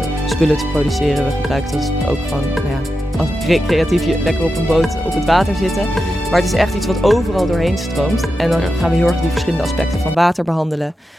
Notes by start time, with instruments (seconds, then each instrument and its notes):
Already playing: analog synth bass G1, string quartet D3 B3 E4 G4 B4, felt piano B3 D4 G4 B4, violin section F#5
0.03 felt piano D4, shaker
0.16 violin section A5, shaker
0.31 felt piano B3, kick, cross-stick, shaker
0.46 shaker
0.57 felt piano D4, violin section B5, shaker
0.74 shaker
0.88 felt piano G4, violin section F#5, kick, shaker
1.02 shaker
1.16 felt piano B4, shaker
1.29 violin section G5, shaker
1.44 felt piano B3, kick, cross-stick, shaker
1.58 shaker
1.71 felt piano D4, violin section F#5, shaker
1.86 shaker
2.00 felt piano B3, violin section E5, kick, shaker
2.15 shaker
2.27 felt piano D4, violin section D5, shaker
2.43 shaker
2.57 felt piano G4, kick, cross-stick, shaker
2.71 shaker
2.85 felt piano B4, shaker
2.99 shaker
3.13 analog synth bass F#1, string quartet F#3, felt piano A3, violin section E5, kick, shaker
3.27 shaker
3.41 felt piano D4, shaker
3.47 string quartet D3
3.55 violin section D5, shaker
3.69 felt piano A3, kick, cross-stick, shaker
3.78 string quartet A4
3.84 shaker
3.98 felt piano D4, string quartet D5, violin section E5, shaker
4.13 shaker
4.27 felt piano F#4, kick, shaker
4.41 shaker
4.55 felt piano A4, shaker
4.70 violin section F#5, shaker
4.84 felt piano A3, kick, cross-stick, shaker
4.98 shaker
5.12 felt piano D4, shaker
5.26 shaker
5.41 felt piano A3, violin section A5, kick, shaker
5.55 shaker
5.69 felt piano D4, shaker
5.83 shaker
5.97 felt piano F#4, kick, cross-stick, shaker
6.11 shaker
6.25 felt piano A4, shaker
6.40 shaker
6.54 felt piano A3, kick, shaker
6.68 shaker
6.82 felt piano D4, shaker
6.97 shaker
7.10 felt piano A3, kick, cross-stick, shaker
7.25 shaker
7.39 felt piano D4, shaker
7.53 shaker
7.67 analog synth bass B1, felt piano B3, violin section E5, kick, shaker
7.81 string quartet B4, shaker
7.95 felt piano C#4, shaker
8.10 violin section D5, shaker
8.23 felt piano D4, kick, cross-stick, shaker
8.38 string quartet D5, shaker
8.52 felt piano F#4, violin section E5, shaker
8.66 shaker
8.80 felt piano B3, violin section F#5, kick, shaker
8.95 shaker
9.08 felt piano C#4, shaker
9.23 violin section A5, shaker
9.37 kick, cross-stick, shaker
9.51 shaker
9.65 felt piano C#4, violin section B5, shaker
9.79 shaker
9.93 felt piano D4, violin section F#5, kick, shaker
10.08 shaker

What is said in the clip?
spullen te produceren. We gebruiken het als ook gewoon, nou ja, als recreatief je lekker op een boot op het water zitten. Mhm. Maar het is echt iets wat overal doorheen stroomt. En dan Ja. gaan we heel erg die verschillende aspecten van water behandelen.